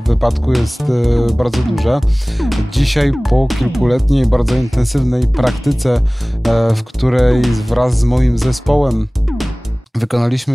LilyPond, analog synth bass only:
\new Staff \with { instrumentName = "Analog synth bass" } { \clef bass \time 4/4 \key a \major \tempo 4 = 122 d,16 r16 d,16 d,16 d,16 r16 d16 r16 d,16 r16 d,16 r16 cis,16 r16 d,16 r16 | a,,16 r16 a,,16 a,,16 a,,16 r16 a,16 r16 a,,16 r16 a,,16 r16 gis,,16 r16 a,,16 r16 | a,,16 r16 a,,16 a,,16 a,,16 r16 a,16 r16 a,,16 r16 a,,16 r16 gis,,16 r16 a,,16 r16 | a,,16 r16 a,,16 a,,16 a,,16 r16 a,16 r16 a,,16 r16 a,,16 r16 gis,,16 r16 a,,16 r16 |
a,,16 r16 a,,16 a,,16 a,,16 r16 a,16 r16 a,,16 r16 a,,16 r16 gis,,16 r16 a,,16 r16 | }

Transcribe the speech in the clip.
wypadku jest e, bardzo duże. Dzisiaj po kilkuletniej, bardzo intensywnej praktyce, e, w której wraz z moim zespołem Wykonaliśmy